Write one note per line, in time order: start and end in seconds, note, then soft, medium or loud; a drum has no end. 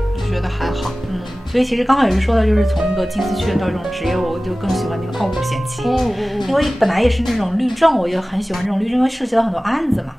0.00 0.16 F#1 medium
0.00 0.18 A#4 medium
0.17 0.80 G#1 medium
0.17 brush sweep soft
0.17 snare soft
0.21 0.60 G#4 medium
0.61 1.42 C4 medium
0.61 1.42 D4 medium
0.61 1.42 F4 medium
0.61 1.42 G#4 medium
0.81 1.44 A#1 medium
0.81 snare medium
0.81 hi-hat pedal medium
1.25 snare soft
1.45 2.08 D#2 medium
1.45 brush sweep soft
1.45 snare soft
2.09 2.72 C#2 medium
2.09 snare medium
2.09 hi-hat pedal soft
2.57 2.76 D5 medium
2.73 3.37 D#2 medium
2.73 brush sweep medium
2.73 snare soft
2.80 3.20 D#5 loud
3.18 3.99 G#3 medium
3.18 4.00 C#4 medium
3.18 4.00 F#4 medium
3.18 3.99 F5 medium
3.18 snare soft
3.39 3.79 F2 medium
3.39 3.83 A#4 medium
3.39 snare medium
3.39 hi-hat pedal medium
3.83 4.04 C#5 medium
3.83 muted upright bass stroke soft
3.83 snare soft
4.03 4.66 G#2 medium
4.03 4.43 B3 medium
4.03 4.43 C4 medium
4.03 4.43 E4 medium
4.03 4.43 F#4 medium
4.03 4.48 C5 medium
4.03 brush sweep medium
4.03 snare soft
4.50 4.67 E4 medium
4.68 5.30 A2 medium
4.68 5.07 B3 medium
4.68 5.07 C4 medium
4.68 5.08 E4 medium
4.68 5.08 F#4 medium
4.68 snare medium
4.68 hi-hat pedal medium
4.73 5.13 G#4 medium
5.12 5.33 B4 medium
5.12 snare soft
5.32 5.95 B2 medium
5.32 brush sweep soft
5.32 snare soft
5.36 5.77 C5 loud
5.78 5.90 G#4 medium
5.96 6.59 C3 medium
5.96 snare medium
5.96 hi-hat pedal medium
6.40 snare medium
6.61 6.82 C#3 medium
6.61 snare loud
6.83 snare soft
7.04 kick medium
7.25 snare medium
7.25 hi-hat pedal medium
7.68 snare soft
8.11 snare soft
8.53 hi-hat pedal medium
8.53 high tom medium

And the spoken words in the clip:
就觉得还好。嗯，所以其实刚刚也是说的，就是从一个金丝雀到这种职业，我就更喜欢那个傲骨贤妻。嗯嗯嗯。因为本来也是那种律政，我也很喜欢这种律政，因为涉及到很多案子嘛。